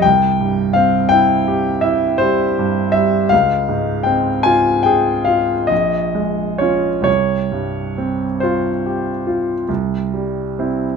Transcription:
\new Staff \with { instrumentName = "Grand piano" } { \time 9/8 \key c \phrygian \tempo 4. = 49 << { g''4 f''8 g''4 e''8 c''4 e''8 | f''4 g''8 aes''8 g''8 f''8 ees''4 des''8 | des''4. c''4. r4. | } \\ { c,8 g,8 c'8 e'8 g'8 e'8 g8 g,8 g8 | des,8 aes,8 c'8 f'8 aes'8 f'8 bes,,8 aes8 <des' f'>8 | c,8 g,8 c'8 f'8 g'8 f'8 c,8 g8 <c' e'>8 | } >> }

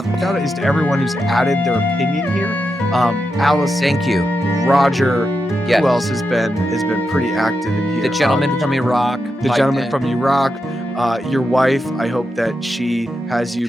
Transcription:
<<
  \new Staff \with { instrumentName = "Cello" } { \time 3/4 \key ees \minor \tempo 4 = 54 f'8 aes'8 f''4 des''8 ces''8 | bes'8 bes'4 ges'8 aes'4 | bes'4 ces''4 d'8 f'8 | f'4 ees'4 r4 | }
  \new Staff \with { instrumentName = "Cello" } { \time 3/4 \key ees \minor ces'8 ces'8 ces'8 ces'8 ces'8 ces'8 | d'8 d'8 d'8 d'8 d'8 d'8 | ees'8 ees'8 ees'8 ees'8 bes8 bes8 | bes8 bes8 bes8 bes8 bes8 bes8 | }
  \new Staff \with { instrumentName = "Cello" } { \clef bass \time 3/4 \key ees \minor f8 f8 f8 f8 f8 f8 | f8 f8 f8 f8 f8 f8 | ges8 ges8 f8 f8 aes8 aes8 | ges8 ges8 ges8 ges8 ges8 ges8 | }
  \new Staff \with { instrumentName = "Cello" } { \clef bass \time 3/4 \key ees \minor aes,8 aes,8 aes,8 aes,8 aes,8 aes,8 | aes,8 aes,8 aes,8 aes,8 aes,8 aes,8 | ges,8 ges,8 aes,8 aes,8 bes,8 bes,8 | ees8 ees8 ees8 ees8 ees8 ees8 | }
>>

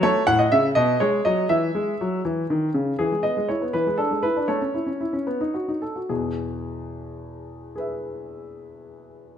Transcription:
<<
  \new Staff \with { instrumentName = "Grand piano" } { \time 6/8 \key e \major \tempo 4. = 79 << { cis''8 fis''16 dis''16 e''8 dis''8 cis''8 dis''8 | e''4. r4. | gis'8 dis''8 cis''8 b'8 a'8 b'8 | cis''2~ cis''8 r8 |
gis'2.~ | gis'2. | } \\ { r2. | r2. | r2. | r2. |
r2. | <gis' b' e''>2. | } >> }
  \new Staff \with { instrumentName = "Grand piano" } { \clef bass \time 6/8 \key e \major a8 a,8 cis8 b,8 gis8 fis8 | e8 gis8 fis8 e8 dis8 cis8 | e16 gis16 b16 gis16 e'16 b16 e16 gis16 d'16 gis16 e'16 d'16 | a16 cis'16 e'16 cis'16 e'16 cis'16 b16 dis'16 fis'16 dis'16 a'16 fis'16 |
<e, b,>2.~ | <e, b,>2. | }
>>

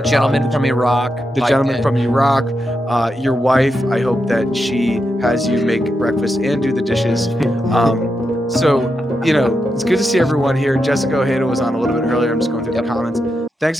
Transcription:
<<
  \new Staff \with { instrumentName = "Felt piano" } { \time 3/4 \key ees \mixolydian \tempo 4 = 108 << { r8 g''4 r4. | r2. | e''4 r2 | ees''4 r2 |
des''4 r2 | ees''4 r2 | e''4 r2 | f''4 r2 | } \\ { ees''4 bes'8 ees''8 f''8 ees''8 | bes'8 g''8 bes'8 ees''8 f''8 ees''8 | r8 g'8 aes'8 g'8 aes'8 g'8 | r8 g'8 aes'8 g'8 aes'8 g'8 |
r8 bes'8 c''8 bes'8 c''8 bes'8 | r8 bes'8 c''8 bes'8 c''8 bes'8 | r8 c''8 des''8 c''8 des''8 c''8 | r8 bes'8 c''8 bes'8 c''8 bes'8 | } >> }
  \new Staff \with { instrumentName = "Felt piano" } { \time 3/4 \key ees \mixolydian bes,8 bes4 r4. | bes,8 bes4 r4. | \tuplet 3/2 { c8 g4 g8 c'8 g8~ g8 g4 } | \tuplet 3/2 { ees8 g4 g8 ees'8 g8~ g8 g4 } |
\tuplet 3/2 { bes,8 bes4 bes8 f8 bes8~ bes8 bes4 } | \tuplet 3/2 { c8 bes4 bes8 aes8 bes8~ bes8 bes4 } | \tuplet 3/2 { c8 c'4 c'8 g8 c'8~ c'8 c'4 } | \tuplet 3/2 { ees8 bes4 bes8 ees'8 bes8~ bes8 bes4 } | }
>>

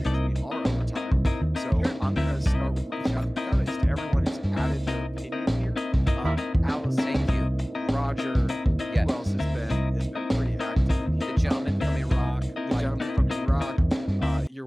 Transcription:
<<
  \new Staff \with { instrumentName = "Clean electric guitar" } { \time 4/4 \key c \mixolydian \tempo 4 = 100 <c' e' bes' dis''>16 r8 <c' e' bes' dis''>16 r8 <c' e' bes' dis''>16 r16 <c' e' bes' dis''>16 r16 <c' e' bes' dis''>16 r8. <c' e' bes' e''>16 r16 | <c' e' bes' dis''>16 r8 <c' e' bes' dis''>16 r8 <c' e' bes' dis''>16 r16 <c' e' bes' dis''>16 r16 <c' e' bes' dis''>16 r8. <c' e' bes' e''>16 r16 | <c' e' bes' dis''>16 r8 <c' e' bes' dis''>16 r8 <c' e' bes' dis''>16 r16 <c' e' bes' dis''>16 r16 <c' e' bes' dis''>16 r8. <c' e' bes' e''>16 r16 | <c' e' bes' dis''>16 r8 <c' e' bes' dis''>16 r8 <c' e' bes' dis''>16 r16 <c' e' bes' dis''>16 r16 <c' e' bes' dis''>16 r8. <c' e' bes' e''>16 r16 |
<c' e' bes' dis''>16 r8 <c' e' bes' dis''>16 r8 <c' e' bes' dis''>16 r16 <c' e' bes' dis''>16 r16 <c' e' bes' dis''>16 r8. <c' e' bes' e''>16 r16 | <c' e' bes' dis''>16 r8 <c' e' bes' dis''>16 r8 <c' e' bes' dis''>16 r16 <c' e' bes' dis''>16 r16 <c' e' bes' dis''>16 r8. <c' e' bes' e''>16 r16 | }
  \new Staff \with { instrumentName = "Horn section" } { \time 4/4 \key c \mixolydian r1 | r1 | r2 r16 <g e' bes'>16 r4. | r1 |
r1 | r1 | }
  \new Staff \with { instrumentName = "Tonewheel organ" } { \time 4/4 \key c \mixolydian <bes c' dis' e'>1~ | <bes c' dis' e'>1~ | <bes c' dis' e'>1~ | <bes c' dis' e'>1~ |
<bes c' dis' e'>1~ | <bes c' dis' e'>1 | }
  \new Staff \with { instrumentName = "Fingered electric bass" } { \clef bass \time 4/4 \key c \mixolydian c,8. r16 bes,,8 r16 c,16 r16 dis,16 r16 e,16 r16 g,16 d,16 des,16 | c,8. r16 bes,,8 r16 c,16 r16 dis,16 r16 e,16 r16 g,16 d,16 des,16 | c,8. r16 bes,,8 r16 c,16 r16 dis,16 r16 e,16 r16 c16 r16 des,16 | c,8. r16 bes,,8 r16 c,16 r16 dis,16 r16 e,16 r16 g,16 d,16 des,16 |
c,8. r16 bes,,8 r16 c,16 r16 dis,16 r16 e,16 r16 g,16 d,16 des,16 | c,8. r16 bes,,8 r16 c,16 r16 dis,16 r16 e,16 r16 g,16 d,16 des,16 | }
  \new DrumStaff \with { instrumentName = "Drums" } \drummode { \time 4/4 hh8 hh8 <hh sn>8 hh16 bd16 <hh bd>8 hh16 bd16 <hh sn>16 sn16 hho8 | <hh bd>8 hh8 <hh sn>8 hh16 <bd sn>16 hh16 bd16 hh16 bd16 <hh sn>16 sn16 hho8 | hh8 hh8 <hh sn>8 hh16 <bd sn>16 <hh bd>8 hh16 bd16 sn8 sn16 sn16 | <hh bd>8 hh8 <hh sn>8 hh16 <bd sn>16 hh16 bd16 hh16 bd16 <hh sn>16 sn16 hho8 |
hh8 hh8 <hh sn>8 hh16 <bd sn>16 <hh bd>8 hh16 bd16 <hh sn>16 sn16 hho8 | <hh bd>8 hh8 <hh sn>8 hh16 bd16 hh16 bd16 hh16 bd16 <hh sn>16 sn16 hho8 | }
>>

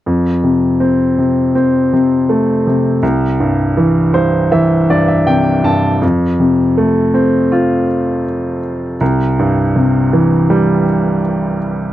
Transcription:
<<
  \new Staff \with { instrumentName = "Grand piano" } { \time 4/4 \key f \lydian \tempo 4 = 81 r1 | r4. c''8 e''8 d''16 e''16 g''8 a''8 | r1 | r1 | }
  \new Staff \with { instrumentName = "Grand piano" } { \clef bass \time 4/4 \key f \lydian f,8 c8 c'8 c8 c'8 c8 a8 c8 | c,8 g,8 e8 g,8 e8 g,8 c8 g,8 | f,8 c8 a8 c'8 f'2 | c,8 g,8 c8 e8 g2 | }
>>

